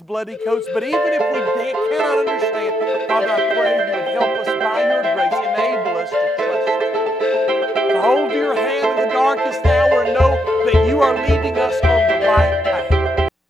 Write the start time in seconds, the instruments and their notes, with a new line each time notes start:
0.31 pan flute C5
0.38 pan flute A4
0.65 pan flute C5
0.79 pan flute C5
0.91 charango A4 C5 F5, pan flute D5
1.06 charango C5 F5
1.19 charango A4 C5 F5
1.34 charango A4 C5 F5, pan flute C5
1.46 charango A4 C5 F5
1.60 charango C5 F5
1.73 charango A4 C5 F5, pan flute A4
1.86 charango C5 F5
1.99 charango E4 A4 C5 E5 A5
2.13 charango E4 A4 A5
2.27 charango E4 A4 C5 E5 A5
2.41 charango E4 A4 C5 E5 A5
2.53 charango E4 A4 E5 A5, pan flute A4
2.67 charango E4 A4 A5
2.80 charango E4 A4 E5 A5
2.86 pan flute C5
2.94 charango E4 A4 A5
2.99 pan flute C5
3.09 charango E4 G4 C5 E5 G5
3.13 pan flute E5
3.19 charango C5 G5, pan flute D5
3.24 charango E4, pan flute E5
3.37 charango E4 G4 C5 E5 G5
3.50 charango E4 G4 C5 E5 G5, pan flute D5
3.65 charango E4 C5 E5 G5
3.78 charango E4 C5 G5
3.86 pan flute D5
3.92 charango E4 C5 E5 G5, pan flute C5
4.06 charango E4 C5 G5
4.20 charango E4 G4 C5 E5 G5
4.35 charango E4 C5 G5
4.46 charango E4 G4 C5 E5 G5
4.60 charango E4 G4 C5 E5 G5
4.75 charango E4 C5 E5 G5, pan flute D5
4.90 charango E4 C5 G5
5.03 charango E4 C5 E5 G5, pan flute E5
5.17 charango E4 C5 G5, pan flute G5
5.30 charango A4 C5 F5, pan flute F5
5.36 pan flute G5
5.42 charango C5 F5, pan flute F5
5.57 charango A4 C5 F5, pan flute E5
5.72 charango A4 C5 F5
5.85 charango A4 C5 F5, pan flute F5
5.99 charango C5 F5
6.11 charango A4 C5 F5, pan flute D5
6.26 charango C5 F5
6.38 charango E4 A4 C5 E5 A5, pan flute C5
6.53 charango E4 A4 A5
6.67 charango E4 A4 C5 E5 A5
6.80 charango E4 A4 C5 E5 A5
6.92 charango E4 A4 E5 A5, pan flute A4
7.06 charango E4 A4 A5
7.20 charango E4 A4 E5 A5, pan flute C5
7.34 charango E4 A4 A5
7.48 charango E4 G4 C5 E5 G5
7.62 charango E4 C5 G5
7.67 pan flute A4
7.74 charango E4 G4 C5 E5 G5, pan flute G4
7.89 charango E4 G4 C5 E5 G5
8.02 charango E4 C5 E5 G5
8.16 charango E4 C5 G5
8.29 charango E4 C5 E5 G5, pan flute A4
8.42 charango E4 C5 G5
8.56 charango E4 A4 C5 E5 A5
8.70 charango E4 C5 A5
8.82 charango E4 A4 C5 E5 A5
8.97 charango E4 A4 C5 E5 A5
9.09 charango E4 C5 E5 A5, pan flute A4
9.24 charango E4 C5 A5
9.37 charango E4 C5 E5 A5, pan flute C5
9.51 charango E4 C5 A5, pan flute C5
9.64 charango A4 C5 F5, pan flute D5, bombo low
9.78 charango C5 F5
9.91 charango A4 C5 F5
10.05 charango A4 C5 F5, pan flute C5
10.19 charango A4 C5 F5, bombo low
10.32 charango C5 F5
10.45 pan flute A4, charango A4 C5 F5
10.60 charango C5 F5
10.74 charango E4 A4 C5 E5 A5, bombo low
10.87 charango E4 A4 A5
11.02 charango E4 A4 C5 E5 A5
11.16 charango E4 A4 C5 E5 A5
11.26 pan flute A4, charango E5, bombo low
11.31 charango E4 A4 A5
11.42 charango E4 A4 A5
11.54 charango E4 A4 E5 A5, pan flute C5
11.68 charango E4 A4 A5, pan flute C5
11.81 charango E4 G4 C5 E5 G5, pan flute E5, bombo low
11.97 charango E4 C5 G5
12.09 charango E4 G4 C5 E5 G5
12.20 charango E4 C5 G5, pan flute D5
12.25 charango G4 E5
12.37 charango E4 C5 E5 G5, bombo low
12.52 charango E4 C5 G5
12.64 charango E4 C5 E5 G5, pan flute C5
12.78 charango E4 C5 G5
12.90 charango E4 G4 C5 E5 G5, bombo low
13.05 charango E4 C5 G5
13.17 charango E4 G4 C5 E5 G5, bombo low